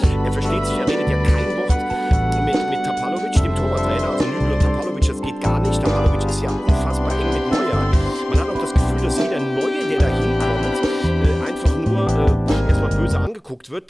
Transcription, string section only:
X:1
M:4/4
L:1/16
Q:1/4=72
K:G
V:1 name="String section"
[Bb]12- [Bb]2 z2 | [cc']8- [cc']2 z2 [dd']3/2 z/2 [=F=f]/2 [Gg]/2 [_A_a]/2 [Bb]/2 | [Cc']12- [Cc']2 z2 | [cb]8- [cb]2 z2 [_A,_a]2 z2 |]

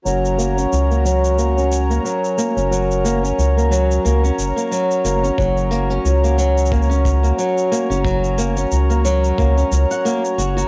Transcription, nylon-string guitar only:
X:1
M:4/4
L:1/16
Q:"Swing 16ths" 1/4=90
K:F#
V:1 name="Nylon-string guitar"
F,2 A, C2 A, F,2 A, C2 A, F,2 A, C | F,2 A, C2 A, F,2 A, C2 A, F,2 A, C | F,2 A, C2 A, F,2 A, C2 A, F,2 A, C | F,2 A, C2 A, F,2 A, C z f A, z F F |]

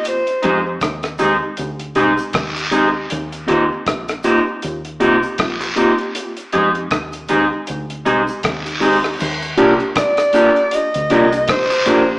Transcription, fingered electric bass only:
X:1
M:4/4
L:1/16
Q:"Swing 16ths" 1/4=79
K:Eb
V:1 name="Fingered electric bass" clef=bass
z2 F,,2 E,,2 E,, z D,,2 C,, z E,,4 | E,,2 E,, z B,,,2 z2 E,,2 C,, z B,,,2 z2 | z2 F,,2 E,,2 E,, z D,,2 C,, z E,,4 | E,,2 C,, z6 D,, C,,2 B,,,2 B,,,2 |]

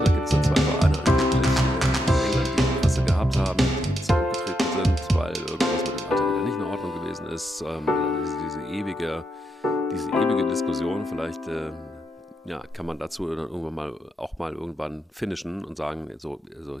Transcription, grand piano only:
X:1
M:4/4
L:1/8
Q:1/4=119
K:C
V:1 name="Grand piano"
[D^FAd]4 [CEGc]4 | [EGc]8 | [FAc]6 [FAc]2 | [DGB]6- [DGB] [D^FA]- |
[D^FA]6 [DFA]2 | [CEG]8- | [CEG]8 |]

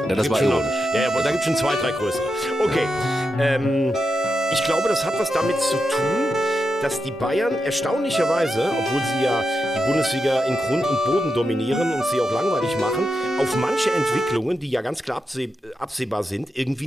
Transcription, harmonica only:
X:1
M:12/8
L:1/16
Q:3/8=67
K:Amix
V:1 name="Harmonica"
z2 e8- e d2 =c2 A3 F4 z2 | z2 e8- e =c2 c2 A3 A4 z2 | z6 e2 g8- g e2 g2 e3 | d4 z2 f2 d4 B2 F4 A6 |]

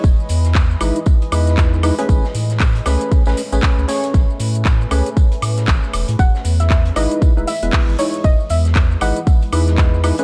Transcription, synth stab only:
X:1
M:4/4
L:1/16
Q:"Swing 16ths" 1/4=117
K:E
V:1 name="Synth stab"
z6 [G,DEB] z3 [G,DEB]4 [G,DEB] [A,CGB]- | [A,CGB] z4 z [A,CGB]3 [A,CGB] z [A,CGB]3 [A,CGc]2 | z6 [A,CGB] z8 z | z6 [G,DEB]3 [G,DEB] z [G,B,EB]3 [G,DEc]2 |
z6 [G,DEB] z3 [G,DEB]4 [G,DEB] [A,CGB] |]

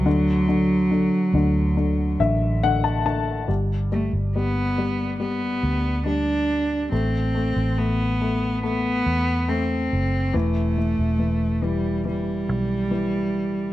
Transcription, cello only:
X:1
M:4/4
L:1/8
Q:1/4=70
K:G
V:1 name="Cello"
F,6 z2 | z A, B,2 B,2 D2 | C2 B,2 B,2 C2 | A,3 G, G,4 |]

